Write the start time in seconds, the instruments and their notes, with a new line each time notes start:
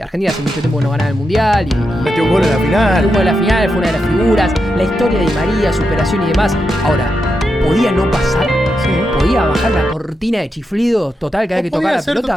0.28 snare
0.46 snare
0.64 high tom
0.81 high tom
1.00 mid tom
1.35 floor tom
1.53 floor tom
1.70 analog synth bass A#1, clean electric guitar A#2, ambient pad A3 F5 A5 D6, kick, floor tom
1.88 clean electric guitar F3
2.07 clean electric guitar D4, electric slide guitar A4
2.24 analog synth bass A#1, clean electric guitar F3
2.41 analog synth bass A#1, clean electric guitar A3, snare
2.60 clean electric guitar D4
2.77 analog synth bass A#1, clean electric guitar F3
2.95 clean electric guitar A3, floor tom
3.14 clean electric guitar A#2, electric slide guitar G4, floor tom
3.31 clean electric guitar F3
3.49 analog synth bass A#1, clean electric guitar D4, kick
3.66 clean electric guitar F3
3.84 analog synth bass A#1, clean electric guitar A3, electric slide guitar F4, snare
4.02 clean electric guitar D4, floor tom
4.20 analog synth bass A#1, clean electric guitar F3
4.38 clean electric guitar A3, electric slide guitar D#4, floor tom
4.55 analog synth bass G1, clean electric guitar G2, ambient pad G4, electric slide guitar A#4, kick, floor tom
4.74 clean electric guitar F3
4.91 clean electric guitar D4
5.10 analog synth bass G1, clean electric guitar F3
5.27 analog synth bass G1, clean electric guitar A#3, snare
5.45 clean electric guitar D4
5.62 analog synth bass G1, clean electric guitar F3
5.81 clean electric guitar A#3, floor tom
5.99 clean electric guitar G2, floor tom
6.17 clean electric guitar F3
6.34 analog synth bass G1, clean electric guitar D4, kick
6.52 clean electric guitar F3, floor tom
6.69 analog synth bass G1, clean electric guitar A#3, snare
6.88 clean electric guitar D4, floor tom
7.05 analog synth bass G1, clean electric guitar F3
7.23 clean electric guitar A#3, floor tom
7.41 analog synth bass C2, clean electric guitar C3, electric slide guitar A4, ambient pad C5 D5 C6, kick, floor tom
7.60 clean electric guitar D#3
7.78 clean electric guitar D4, electric slide guitar G4
7.95 analog synth bass C2, clean electric guitar D#3
8.13 analog synth bass C2, clean electric guitar A#3, electric slide guitar A#4, snare
8.31 clean electric guitar D4
8.42 electric slide guitar D5
8.48 analog synth bass C2, clean electric guitar D#3, electric slide guitar C5
8.66 clean electric guitar A#3, floor tom
8.84 clean electric guitar C3, electric slide guitar A#4, floor tom
9.02 clean electric guitar D#3
9.19 analog synth bass C2, clean electric guitar D4, electric slide guitar G4, kick
9.37 clean electric guitar D#3
9.55 analog synth bass C2, clean electric guitar A#3, electric slide guitar A4, snare
9.73 clean electric guitar D4, floor tom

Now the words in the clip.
Argentina hace mucho tiempo que no ganaba el Mundial. Y, y- Metió un y gol en la final. Metió un gol en la final, fue una de las figuras. La historia de Di María, superación y demás. Ahora, ¿podía no pasar? Sí. ¿Podía bajar una cortina de chiflido total cada vez que tocaba la ser pelota?